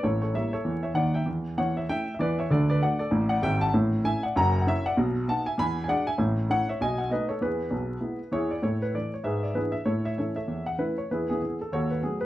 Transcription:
X:1
M:4/4
L:1/16
Q:"Swing" 1/4=196
K:D
V:1 name="Grand piano"
[Ac]2 [Ac]2 [ce]2 [Ac]4 [ce]2 [df]2 [eg]2 | z4 [cf]2 [ce]2 [eg]3 e [Bd]2 [ce]2 | [Ad]2 [Bd]2 [df]2 [Ad]4 [df]2 [eg]2 [fa]2 | [K:A] z4 [eg]2 [df]2 [f_b]3 f [ce]2 [df]2 |
z4 [fa]2 [eg]2 [gb]3 g [df]2 [eg]2 | z4 [cf]2 [ce]2 [^dg]2 [df]2 [Bd]2 [Ac]2 | [GB]12 [EGc]2 d2 | [EAc]2 B2 d2 c2 [GBe]2 d2 [EGB]2 e2 |
[EAc]2 e2 [EAc]2 [Ace]4 f2 [EB]2 c2 | [EGB]2 [B,EG]4 A2 [FAc]2 B2 G2 B2 |]
V:2 name="Grand piano" clef=bass
[A,,,A,,]4 [G,_B,E]4 [E,,E,]4 [_E,,_E,]4 | [E,,E,]4 [E,,E,]4 [A,CE]4 [E,,E,]4 | [D,,D,]4 [A,DF]4 [A,,,A,,]4 [^G,,,^G,,]4 | [K:A] [A,,,A,,]4 [A,CE]4 [F,,,F,,]4 [CEF]4 |
[B,,,B,,]4 [B,^DF]4 [E,,E,]4 [G,=DF]4 | [A,,,A,,]4 [A,CE]4 [B,,,B,,]4 [A,B,^D]4 | [E,,E,]4 [B,,,B,,]4 [G,B,E]4 [E,,E,]4 | A,,4 [E,A,E]4 G,,4 [E,B,D]4 |
A,,4 [E,A,C]4 E,,4 [E,A,C]4 | E,,4 [E,B,]4 ^D,,4 [F,A,B,]4 |]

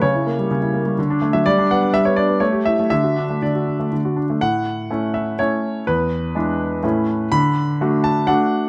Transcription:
X:1
M:3/4
L:1/16
Q:1/4=124
K:D
V:1 name="Grand piano"
c8- c3 e | d2 f2 e c d2 c2 e2 | e4 d6 z2 | [K:A] f6 e2 c4 |
B8- B2 z2 | b6 a2 f4 |]
V:2 name="Grand piano"
C, E ^A, G, C, E A, G, D, D =A, F, | G, D B, D G, B, D B, A, G E A, | D, F D A, D, F D A, D, F D A, | [K:A] A,,4 [A,CE]4 [A,CE]4 |
E,,4 [G,DE]4 [A,,A,CE]4 | D,4 [A,DF]4 [A,DF]4 |]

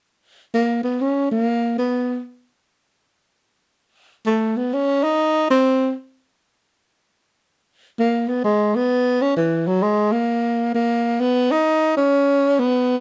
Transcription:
X:1
M:4/4
L:1/8
Q:"Swing" 1/4=129
K:B
V:1 name="Tenor saxophone"
z2 A, B, C A,2 B,- | B, z6 z | z2 =A, B, C D2 ^B,- | ^B, z6 z |
z2 A, B, G, B,2 C | E, F, G, A,3 A,2 | B, D2 C3 B,2 |]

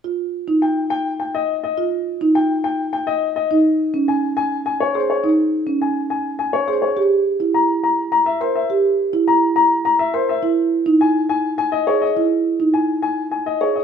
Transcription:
X:1
M:3/4
L:1/16
Q:1/4=104
K:Ebmix
V:1 name="Grand piano"
z4 g z g z g e z e | z4 g z g z g e z e | z4 a z a z a d c d | z4 a z a z a d c d |
z4 b z b z b =e c e | z4 b z b z b =e c e | z4 ^g z g z g e ^c e | z4 ^g z g z g e ^c e |]
V:2 name="Marimba"
F z2 E z8 | F z2 E z8 | E z2 D z6 A z | E z2 D z6 A z |
G z2 =E z6 B z | G z2 =E z6 B z | =E z2 _E z6 ^G z | =E z2 _E z6 ^G z |]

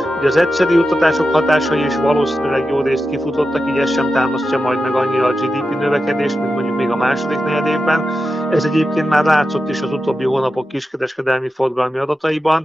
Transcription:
X:1
M:3/4
L:1/16
Q:1/4=52
K:Eb
V:1 name="Flute"
b6 a2 g2 z2 | b4 a4 f4 | f4 e6 z2 |]
V:2 name="Oboe"
B6 A2 G2 z2 | B4 A4 F4 | F4 E6 z2 |]
V:3 name="French horn"
G E G E G E G E G E G E | _D4 C4 A,4 | G,4 G,6- G, z |]
V:4 name="Clarinet"
G2 E2 C2 B,2 E2 C2 | B,4 C2 E2 D2 C2 | B,8- B,2 z2 |]
V:5 name="Bassoon" clef=bass
E,,12 | E,,4 A,,4 B,,4 | E,8- E,2 z2 |]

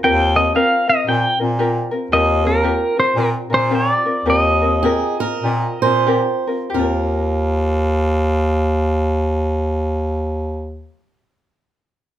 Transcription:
X:1
M:4/4
L:1/8
Q:"Swing" 1/4=98
K:Eb
V:1 name="Pedal steel guitar"
g e f e g z3 | e B2 c B c d2 | e6 z2 | z8 |
z8 |]
V:2 name="Steel-string acoustic guitar"
z8 | z8 | z2 A B2 c3 | B8- |
B8 |]
V:3 name="Ukulele"
[CFGB] [CFB] [CFGB] [CFB] [CFGB] [CFB] [CFGB] [CFB] | [CFGB] [CFB] [CFGB] [CFB] [CFGB] [CFB] [CFGB] [CFB] | [CFGB] [CFB] [CFGB] [CFB] [CFGB] [CFB] [CFGB] [CFB] | [CFGB]8- |
[CFGB]8 |]
V:4 name="Bass clarinet" clef=bass
E,,3 z B,, B,,3 | E,,4 B,, B,,3 | E,,4 B,, B,,2 z | E,,8- |
E,,8 |]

